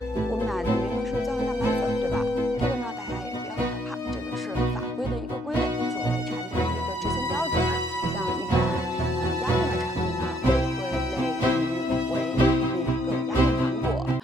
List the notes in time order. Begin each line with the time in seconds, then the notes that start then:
Already playing: C4 B4 A5, sub drop
0.15 A1 A2 A3 C4 E4 G4 B4
0.41 A2 C4 E4 A4 C5
0.64 A1 A2 C4 E4 A4 C5 G5
0.89 A2 C4 E4 A4 C5
1.13 A1 A2 C4 E4 B4
1.38 A2 C4 E4 A4 C5
1.62 A1 A2 C4 E4 A4 C5
1.87 A2 C4 E4 A4 C5
2.11 A1 A2 C4 E4 B4
2.35 A2 C4 E4 A4 C5
2.59 B1 B2 B3 D#4 F#4 B4 F#5
3.09 B1 B2 B3 D#4 F#4
3.33 B2 B3 D#4 F#4 B4
3.57 B1 B2 B3 D#4 F#4 B4 D#5
4.06 B1 B2 B3 D#4 F#4
4.31 B2 B3 D#4 F#4 B4
4.56 B1 B2 B3 D#4 F#4 B4
4.81 B2 B3 D#4 F#4 B4
5.05 B1 B2 B3 D#4 F#4
5.29 B2 B3 D#4 F#4 B4
5.53 B1 B2 B3 D#4 F#4 B4 D#5 F#5
5.79 B2 B3 D#4 F#4 B4
6.04 B1 B2 B3 D#4 F#4
6.29 B2 B3 D#4 F#4 B4
6.54 E1 E2 F#3 E4 F#4 B4 B5
7.05 E1 E2 E3 F#3 E4 F#4
7.30 E2 F#3 E4 F#4 B4
7.54 E1 E2 F#3 E4 F#4 B4 E6
8.03 E1 E2 E3 F#3 E4 F#4
8.26 E2 F#3 E4 F#4 B4
8.51 E1 E2 F#3 C4 E4 F#4 B4 C5 A5
8.74 E2 F#3 E4 F#4 B4
8.99 E1 E2 F#3 E4 F#4
9.23 E2 F#3 E4 F#4 B4
9.48 E1 E2 F#3 E4 F#4 B4
9.72 E2 F#3 E4 F#4 B4
9.96 E1 E2 F#3 E4 F#4
10.21 E2 F#3 E4 F#4 B4
10.45 C2 C3 C4 E4 G4 C5 G5
10.93 C2 C3 C4 E4 G4
11.17 C3 C4 E4 G4 C5
11.41 C2 C3 C4 E4 G4 C5 E5
11.89 C2 C3 C4 E4 G4
12.14 C3 C4 E4 G4 C5
12.25 D#6
12.38 C2 C3 C4 E4 G4 C5
12.62 C3 C4 E4 G4 C5
12.86 C2 C3 C4 E4 G4
13.11 C3 C4 E4 G4 C5
13.35 C2 C3 C4 E4 G4 C5
13.59 C3 C4 E4 G4 C5
13.83 C2 C3 C4 E4 G4
14.07 C3 C4 E4 G4 C5